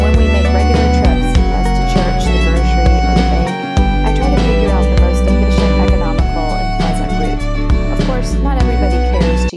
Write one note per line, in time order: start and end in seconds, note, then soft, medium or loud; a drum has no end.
0.00 1.01 D2 medium
0.00 0.44 F#3 medium
0.00 3.73 F#3 medium
0.00 0.44 B3 medium
0.00 1.33 B3 medium
0.00 0.45 D4 medium
0.00 1.33 D4 medium
0.00 0.47 F#4 medium
0.00 0.15 E5 medium
0.14 0.47 E5 loud
0.14 kick medium
0.14 shaker medium
0.44 0.59 F#3 medium
0.44 0.60 B3 medium
0.44 0.60 D4 medium
0.44 0.58 F#4 medium
0.44 0.59 D5 medium
0.44 1.08 F#5 loud
0.44 shaker soft
0.59 0.75 B3 soft
0.59 0.75 D4 soft
0.59 0.75 F#4 medium
0.59 shaker medium
0.74 1.05 B2 medium
0.74 1.03 F#3 medium
0.74 1.05 B3 medium
0.74 1.05 D4 loud
0.74 1.06 F#4 medium
0.74 1.17 B4 medium
0.74 snare loud
0.74 shaker medium
1.05 1.37 E1 medium
1.05 1.20 F#3 medium
1.05 1.20 B3 medium
1.05 1.20 D4 medium
1.05 1.18 F#4 medium
1.05 1.38 G5 medium
1.05 kick medium
1.05 shaker medium
1.20 1.36 B3 soft
1.20 1.36 D4 soft
1.20 1.35 F#4 medium
1.35 1.82 F#1 loud
1.35 1.50 F#2 medium
1.35 3.75 C#3 medium
1.35 1.51 C#3 medium
1.35 1.51 F#3 medium
1.35 3.74 A#3 medium
1.35 1.51 A#3 medium
1.35 1.51 C#4 medium
1.35 1.50 F#4 medium
1.35 2.28 F#5 medium
1.35 kick loud
1.35 shaker medium
1.51 1.82 F#3 soft
1.51 1.81 A#3 soft
1.51 1.81 C#4 soft
1.51 1.80 F#4 medium
1.65 1.80 A#4 medium
1.65 shaker soft
1.81 2.22 E1 medium
1.81 1.96 F#3 soft
1.81 1.97 A#3 medium
1.81 1.96 C#4 medium
1.81 1.96 F#4 medium
1.96 2.26 F#2 medium
1.96 2.26 C#3 medium
1.96 2.25 F#3 medium
1.96 2.26 A#3 medium
1.96 2.27 C#4 medium
1.96 2.27 F#4 medium
1.96 2.24 C#5 medium
1.96 snare loud
1.96 shaker medium
2.25 3.42 A#1 medium
2.25 2.85 F#3 medium
2.25 2.87 A#3 medium
2.25 2.87 C#4 medium
2.25 2.88 F#4 medium
2.25 2.40 A4 medium
2.25 2.58 E5 loud
2.25 shaker medium
2.41 shaker medium
2.56 3.49 F#5 loud
2.56 shaker medium
2.86 3.01 F#3 medium
2.86 3.02 A#3 medium
2.86 3.02 C#4 medium
2.86 3.01 F#4 medium
2.86 3.00 C#5 medium
2.86 kick loud
2.86 shaker soft
3.02 3.17 F#3 soft
3.02 3.17 A#3 soft
3.02 3.17 C#4 soft
3.02 3.17 F#4 medium
3.16 3.47 F#2 medium
3.16 3.47 C#3 medium
3.16 3.45 F#3 medium
3.16 3.46 A#3 loud
3.16 3.47 C#4 medium
3.16 3.48 F#4 medium
3.16 snare loud
3.16 shaker medium
3.46 3.61 F#3 medium
3.46 3.62 A#3 medium
3.46 3.61 C#4 medium
3.46 3.60 F#4 medium
3.46 3.61 A#4 medium
3.46 4.23 G5 medium
3.46 shaker medium
3.62 3.77 F#3 soft
3.62 3.77 A#3 soft
3.62 3.77 C#4 soft
3.62 3.77 F#4 medium
3.77 4.18 G1 medium
3.77 3.92 G2 medium
3.77 3.92 D3 medium
3.77 6.16 D3 medium
3.77 6.16 G3 medium
3.77 3.92 G3 medium
3.77 6.16 B3 medium
3.77 3.92 B3 medium
3.77 3.92 D4 medium
3.77 6.16 G4 loud
3.77 3.90 G4 medium
3.77 kick loud
3.77 shaker medium
3.91 4.23 G3 soft
3.91 4.23 B3 soft
3.91 4.22 D4 soft
3.91 4.21 G4 soft
4.07 4.21 A4 medium
4.07 shaker medium
4.21 4.63 A1 medium
4.21 4.37 G3 soft
4.21 4.37 B3 medium
4.21 4.37 D4 soft
4.21 4.37 G4 medium
4.21 4.39 F#5 medium
4.21 shaker medium
4.37 4.67 G2 medium
4.37 4.67 D3 medium
4.37 4.66 G3 medium
4.37 4.67 B3 medium
4.37 4.68 D4 medium
4.37 4.68 G4 medium
4.37 4.68 B4 medium
4.37 4.68 E5 medium
4.37 snare loud
4.37 shaker medium
4.67 5.84 B1 medium
4.67 5.27 G3 medium
4.67 5.28 B3 medium
4.67 5.29 D4 medium
4.67 5.29 G4 medium
4.67 4.82 A4 medium
4.67 5.27 D5 medium
4.67 shaker medium
4.82 shaker medium
4.97 kick medium
4.97 shaker medium
5.28 5.58 G3 medium
5.28 5.58 B3 medium
5.28 5.58 D4 medium
5.28 5.59 G4 medium
5.28 5.42 D5 medium
5.28 6.19 D5 loud
5.28 shaker soft
5.58 5.88 G2 medium
5.58 5.88 D3 medium
5.58 5.87 G3 loud
5.58 5.87 B3 medium
5.58 5.88 D4 loud
5.58 5.89 G4 loud
5.58 6.00 B4 medium
5.58 snare loud
5.58 shaker medium
5.88 6.16 E1 medium
5.88 6.03 G3 medium
5.88 6.03 B3 medium
5.88 6.02 G4 medium
5.88 kick loud
5.88 shaker medium
6.03 6.19 G3 soft
6.03 6.19 B3 soft
6.03 6.19 D4 medium
6.03 6.18 G4 medium
6.18 7.05 D1 medium
6.18 6.33 D3 medium
6.18 6.34 F#3 medium
6.18 6.34 A3 medium
6.18 6.33 D4 medium
6.18 6.32 F#4 medium
6.18 7.08 F#5 loud
6.18 kick loud
6.18 shaker medium
6.33 6.48 A3 soft
6.33 6.49 D4 soft
6.33 6.48 F#4 soft
6.49 6.78 F#3 soft
6.49 6.79 A3 medium
6.49 6.79 D4 medium
6.49 6.79 F#4 medium
6.49 shaker medium
6.79 7.09 D3 medium
6.79 7.08 F#3 medium
6.79 7.10 A3 medium
6.79 7.10 D4 medium
6.79 7.10 F#4 medium
6.79 snare medium
6.79 shaker medium
7.08 7.37 D1 medium
7.08 7.24 F#3 medium
7.08 7.25 A3 medium
7.08 7.25 D4 medium
7.08 7.23 F#4 medium
7.08 7.37 F#5 loud
7.08 shaker soft
7.24 7.56 A3 soft
7.24 7.55 D4 soft
7.24 7.54 F#4 soft
7.24 shaker medium
7.40 8.26 D1 loud
7.40 7.68 D5 medium
7.40 shaker medium
7.55 7.70 A3 soft
7.55 7.70 D4 soft
7.55 7.70 F#4 soft
7.70 7.85 F#3 medium
7.70 7.85 A3 medium
7.70 7.85 D4 medium
7.70 7.84 F#4 medium
7.70 8.26 D5 medium
7.70 kick medium
7.70 shaker soft
7.85 8.00 A3 soft
7.85 8.00 D4 soft
7.85 8.00 F#4 soft
7.99 8.30 D3 medium
7.99 8.29 F#3 medium
7.99 8.30 A3 medium
7.99 8.30 D4 medium
7.99 8.31 F#4 medium
7.99 snare loud
7.99 shaker medium
8.30 8.58 A1 medium
8.30 8.45 F#3 medium
8.30 8.46 A3 medium
8.30 8.45 D4 medium
8.30 8.44 F#4 medium
8.30 shaker medium
8.45 8.61 A3 soft
8.45 8.61 D4 soft
8.45 8.60 F#4 soft
8.60 9.47 B1 medium
8.60 8.76 B2 medium
8.60 8.76 F#3 medium
8.60 8.76 B3 medium
8.60 8.76 D4 medium
8.60 8.74 F#4 medium
8.60 9.15 F#5 medium
8.60 kick loud
8.60 shaker medium
8.75 8.91 B3 soft
8.75 8.91 D4 soft
8.75 8.90 F#4 soft
8.90 9.20 F#3 medium
8.90 9.21 B3 medium
8.90 9.21 D4 medium
8.90 9.21 F#4 medium
8.90 shaker soft
9.14 9.23 B5 medium
9.21 9.50 B2 medium
9.21 9.49 F#3 medium
9.21 9.50 B3 medium
9.21 9.50 D4 medium
9.21 9.50 F#4 medium
9.21 9.50 A5 medium
9.21 snare medium
9.21 shaker medium